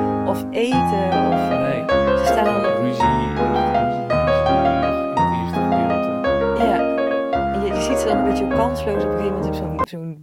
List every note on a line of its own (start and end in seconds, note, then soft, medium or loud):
0.00 0.35 G#2 medium
0.00 0.69 C4 soft
0.00 0.70 D#4 soft
0.00 0.29 G#4 soft
0.00 0.35 A#4 medium
0.00 0.32 G#5 medium
0.00 0.35 A#5 medium
0.72 1.12 F2 medium
0.72 1.12 G#5 medium
1.12 1.87 G#3 soft
1.12 1.87 C4 soft
1.12 1.87 D#4 soft
1.12 1.33 G5 medium
1.32 1.52 F5 medium
1.51 1.90 D#5 medium
1.89 2.28 C#2 medium
1.89 2.08 C#5 medium
2.07 2.28 C5 medium
2.27 2.98 G#3 soft
2.27 2.98 A#3 soft
2.27 2.99 F4 soft
2.27 2.47 F5 medium
2.46 2.65 D#5 medium
2.64 3.01 C#5 medium
3.00 3.38 D2 medium
3.00 3.38 A#5 loud
3.36 4.08 G#3 soft
3.36 4.08 B3 soft
3.36 4.08 F4 soft
3.36 3.57 G#5 medium
3.56 3.75 G5 medium
3.74 4.11 F5 medium
4.10 4.47 D#2 medium
4.10 4.28 D#5 medium
4.27 4.47 C#5 medium
4.46 5.15 G3 soft
4.46 5.15 C#4 soft
4.46 5.16 F4 soft
4.46 4.66 G5 medium
4.65 4.84 F5 medium
4.83 5.18 D#5 medium
5.17 5.53 F2 medium
5.17 5.53 A#5 loud
5.53 6.22 G#3 soft
5.53 6.22 C4 soft
5.53 6.22 F4 soft
5.53 5.72 G#5 medium
5.72 5.90 F5 medium
5.90 6.25 D#5 medium
6.24 6.61 C#2 soft
6.24 6.42 C#5 medium
6.41 6.61 A#4 medium
6.60 7.31 A#3 soft
6.60 7.31 C#4 soft
6.60 7.31 F4 soft
6.60 6.81 F5 medium
6.79 6.99 D#5 medium
6.98 7.05 C#5 medium
7.07 7.12 D#5 medium
7.11 7.34 C#5 medium
7.33 7.71 C#2 soft
7.33 7.71 F5 medium
7.70 8.08 A#3 soft
7.70 8.09 D#4 soft
7.70 8.09 G4 soft
7.70 7.91 D#5 medium
7.90 8.11 C#5 medium
8.10 8.52 C2 soft
8.10 8.49 C4 soft
8.10 8.49 D#4 soft
8.10 8.49 G#4 soft
8.10 8.31 F5 medium
8.30 8.51 D#5 medium
8.51 8.95 D#2 soft
8.51 8.95 C#5 medium
8.95 9.36 G#3 soft
8.95 9.37 D#4 soft
8.95 9.37 G#4 soft
8.95 9.39 C5 soft
9.40 9.80 D#2 soft
9.40 9.77 G3 soft
9.40 9.78 D#4 soft
9.40 9.78 A#4 soft
9.79 9.84 C5 medium
9.79 9.84 C6 medium